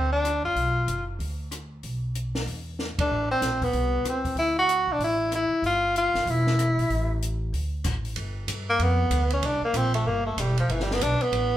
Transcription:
Already playing: upright bass D2
0.12 tenor saxophone D4
0.25 cross-stick, closed hi-hat
0.43 upright bass F#1, tenor saxophone F4
0.55 upright bass B1, open hi-hat
0.87 upright bass F#1, closed hi-hat
1.19 upright bass D2, open hi-hat
1.51 cross-stick, closed hi-hat
1.83 upright bass B1, open hi-hat
2.15 closed hi-hat
2.35 snare, open hi-hat
2.47 upright bass E2, open hi-hat
2.79 snare
2.98 tenor saxophone D4, muted upright bass stroke, kick, ride
3.09 upright bass A1
3.31 tenor saxophone C4
3.41 upright bass A#1, snare, closed hi-hat
3.62 tenor saxophone B3, kick, open hi-hat
3.73 upright bass C2, open hi-hat
4.04 upright bass C#2, cross-stick, closed hi-hat
4.09 tenor saxophone C4
4.25 kick, open hi-hat
4.35 upright bass D2, tenor saxophone E4, open hi-hat
4.59 tenor saxophone F#4
4.69 closed hi-hat
4.87 upright bass C2
4.92 tenor saxophone D4
4.99 upright bass A1, open hi-hat
5.04 tenor saxophone E4
5.32 tenor saxophone E4, cross-stick, closed hi-hat
5.51 muted upright bass stroke
5.62 upright bass G1, tenor saxophone F4, open hi-hat
5.96 tenor saxophone F4, closed hi-hat
6.14 upright bass F1, snare, open hi-hat
6.26 upright bass E1, open hi-hat
6.30 tenor saxophone E4
6.47 snare
6.59 cross-stick, closed hi-hat
6.78 upright bass A#1, open hi-hat
6.90 upright bass A1, open hi-hat
7.22 closed hi-hat
7.53 upright bass D2, open hi-hat
7.84 upright bass A1, kick, cross-stick, closed hi-hat, crash
8.05 open hi-hat
8.16 upright bass G1, ride
8.47 upright bass G2, hi-hat pedal, ride
8.70 tenor saxophone A#3
8.79 upright bass F2, tenor saxophone B3, ride
9.10 upright bass D2, hi-hat pedal, ride
9.30 tenor saxophone C#4, ride
9.42 upright bass C2, ride
9.46 tenor saxophone D4
9.62 tenor saxophone A#3, muted upright bass stroke
9.73 upright bass A#1, tenor saxophone C4, hi-hat pedal, ride
9.94 tenor saxophone A3, ride
10.05 upright bass G1, tenor saxophone A#3
10.26 tenor saxophone A3
10.37 upright bass E1, tenor saxophone G3, hi-hat pedal, ride
10.58 tenor saxophone F3, ride
10.69 upright bass G1, tenor saxophone E3, ride
10.80 tenor saxophone G3, snare
10.91 tenor saxophone B3, snare
11.01 upright bass B1, tenor saxophone D4, hi-hat pedal, ride
11.20 tenor saxophone B3, muted upright bass stroke, ride
11.32 upright bass A1, ride

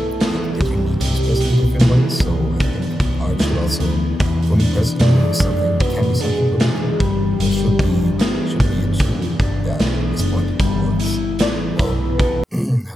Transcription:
Already playing: picked electric bass B1, clean electric guitar G3 B3 E4 A4, soft synth lead A4
0.20 clean electric guitar B3, snare, closed hi-hat
0.61 picked electric bass C2, clean electric guitar C3, soft synth lead G4, kick, closed hi-hat
1.00 picked electric bass C2, clean electric guitar C3, closed hi-hat
1.23 closed hi-hat
1.40 clean electric guitar B3, closed hi-hat
1.63 picked electric bass C2
1.80 clean electric guitar E3, snare, closed hi-hat
2.20 picked electric bass C2, clean electric guitar B3, kick, closed hi-hat
2.60 clean electric guitar D4, kick, closed hi-hat
2.82 closed hi-hat
3.00 picked electric bass C2, clean electric guitar B3, kick, closed hi-hat
3.39 picked electric bass D2, clean electric guitar E3, snare, closed hi-hat
3.79 picked electric bass D2, clean electric guitar B3, closed hi-hat
4.19 picked electric bass E2, clean electric guitar E3, kick, closed hi-hat
4.42 closed hi-hat
4.59 clean electric guitar D4, closed hi-hat
4.99 picked electric bass F#2, clean electric guitar G#3, soft synth lead D5, snare, closed hi-hat
5.40 picked electric bass F#2, clean electric guitar D4, kick, closed hi-hat
5.79 clean electric guitar F#4, soft synth lead B4, kick, closed hi-hat
6.03 closed hi-hat
6.20 clean electric guitar D4, soft synth lead G#4, closed hi-hat
6.60 clean electric guitar G#3, snare, closed hi-hat
6.99 picked electric bass G1, clean electric guitar G3, soft synth lead G4, kick, closed hi-hat
7.39 picked electric bass G1, clean electric guitar G3, closed hi-hat
7.79 clean electric guitar D4, kick, closed hi-hat
8.19 clean electric guitar B3, snare, closed hi-hat
8.59 picked electric bass G1, clean electric guitar D4, kick, closed hi-hat
8.99 kick, closed hi-hat
9.22 closed hi-hat
9.40 picked electric bass G1, clean electric guitar D4, kick, closed hi-hat
9.79 picked electric bass B1, clean electric guitar B3, snare, closed hi-hat
10.19 picked electric bass F#1, clean electric guitar D4, closed hi-hat
10.59 picked electric bass G1, clean electric guitar G3, kick, closed hi-hat
10.99 clean electric guitar E4, closed hi-hat
11.39 picked electric bass A1, clean electric guitar B3, soft synth lead D5, snare, closed hi-hat
11.78 picked electric bass B1, clean electric guitar E4, soft synth lead B4, kick, closed hi-hat
12.18 clean electric guitar A4, kick, closed hi-hat

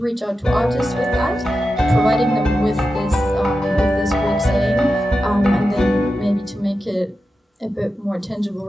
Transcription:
0.45 nylon-string guitar B2, charango B4 D5 F#5, pan flute B4, bombo low
0.78 nylon-string guitar F#3, charango B4 D5 F#5, bombo rim
0.94 pan flute D5, charango F#5
0.98 charango D5
1.12 nylon-string guitar B3, charango B4 D5 F#5, bombo low
1.44 nylon-string guitar F#3, charango B4 D5 F#5, pan flute E5, bombo rim, bombo low
1.61 charango D5 F#5
1.76 nylon-string guitar D3, charango A4 C5 D5 F#5 A5, pan flute F#5, bombo low
2.11 nylon-string guitar A3, charango A4 C5 F#5 A5, bombo rim
2.29 charango A4 C5 A5
2.45 nylon-string guitar F#4, charango A4 C5 D5 F#5 A5, bombo low
2.77 nylon-string guitar A3, charango A4 C5 F#5 A5, bombo rim, bombo low
2.95 charango A4 C5 A5
3.12 nylon-string guitar G2, charango G4 B4 D5 G5 B5, pan flute B4, bombo low
3.44 nylon-string guitar D3, charango B4 D5 G5 B5, bombo rim
3.62 charango B4 D5 B5, pan flute D5
3.78 nylon-string guitar G3, charango G4 B4 D5 G5 B5, bombo low
4.10 nylon-string guitar D3, charango B4 D5 G5 B5, pan flute E5, bombo rim, bombo low
4.27 charango B4 D5 B5
4.43 nylon-string guitar B2, charango B4 D5 F#5, pan flute D5, bombo low
4.53 pan flute B4
4.60 pan flute D5
4.77 nylon-string guitar F#3, charango B4 D5 F#5, bombo rim
4.94 charango D5 F#5
5.11 nylon-string guitar B3, charango B4 D5 F#5, bombo low
5.43 nylon-string guitar F#3, charango B4 D5 F#5, bombo rim, bombo low
5.61 charango D5 F#5
5.76 nylon-string guitar B2 F#3 B3 D4 F#4, pan flute B4, charango B4, bombo low
5.80 charango D5 F#5

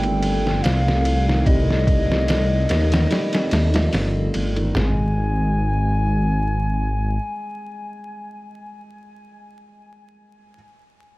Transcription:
Already playing: detuned saw bass G1, felt piano D#3 G3 A#3, analog synth pad A3 A4, flute G5
0.03 felt piano C4, ride
0.22 ride
0.45 felt piano F3, snare
0.62 detuned saw bass C2, flute F5, snare, ride
0.88 snare
1.05 ride
1.28 felt piano D#3, snare
1.46 detuned saw bass C2, felt piano G3, flute D#5, kick, ride
1.71 snare
1.87 kick, ride
2.12 snare
2.28 snare, ride
2.69 detuned saw bass D#2, felt piano A#3, snare, ride
2.92 felt piano D#3, snare, ride
3.11 felt piano G3, snare, ride
3.33 felt piano C4, snare, ride
3.51 detuned saw bass D#2, snare, ride
3.74 felt piano F3, snare, ride
3.93 detuned saw bass G1, snare, open hi-hat
4.34 detuned saw bass G1, ride
4.56 felt piano D#3, ride
4.75 detuned saw bass G#1, felt piano G#3, flute G#5, snare, floor tom

